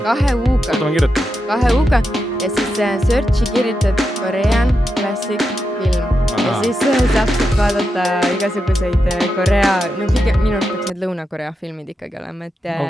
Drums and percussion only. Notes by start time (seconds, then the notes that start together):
0.20 kick
0.28 closed hi-hat
0.46 kick
0.63 closed hi-hat, tambourine
0.73 snare, tambourine
0.99 kick, closed hi-hat
1.16 snare, closed hi-hat
1.34 closed hi-hat
1.61 tambourine
1.69 snare, closed hi-hat
1.87 kick
2.04 closed hi-hat
2.14 snare, tambourine
2.40 closed hi-hat
2.57 snare, closed hi-hat
2.67 snare
2.75 closed hi-hat
3.02 kick
3.10 closed hi-hat
3.28 kick
3.46 closed hi-hat, tambourine
3.55 snare, tambourine
3.81 kick, closed hi-hat
3.99 snare, closed hi-hat
4.16 closed hi-hat
4.44 tambourine
4.52 snare, closed hi-hat
4.69 kick
4.87 closed hi-hat
4.97 snare, tambourine
5.22 closed hi-hat
5.40 snare, closed hi-hat
5.49 snare
5.57 closed hi-hat
5.85 kick
5.93 closed hi-hat
6.28 closed hi-hat, tambourine
6.38 snare, tambourine
6.40 snare
6.42 snare
6.44 snare
6.46 snare
6.48 snare
6.51 snare
6.53 snare
6.64 closed hi-hat
6.81 snare, closed hi-hat
6.93 snare
6.99 closed hi-hat
7.05 snare
7.10 snare
7.14 snare
7.16 snare
7.18 snare
7.26 snare, tambourine
7.34 closed hi-hat
7.40 snare
7.52 kick, crash
7.69 closed hi-hat
7.79 snare, tambourine
8.05 closed hi-hat
8.23 snare, closed hi-hat
8.32 snare
8.40 closed hi-hat
8.68 kick
8.75 closed hi-hat
8.93 kick
9.11 closed hi-hat, tambourine
9.20 snare, tambourine
9.46 kick, closed hi-hat
9.64 snare, closed hi-hat
9.81 closed hi-hat
10.09 tambourine
10.16 snare, closed hi-hat
10.34 kick
10.61 snare, tambourine
10.87 closed hi-hat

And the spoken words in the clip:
kahe U-ga. oota, ma kirjutan. kahe U-ga ja siis äh, search'i kirjutad Korean Classic film Aha. ja siis äh, saab sealt vaadata igasuguseid äh, Korea, no pigem minu arust peaks need Lõuna-Korea filmid ikkagi olema, et no.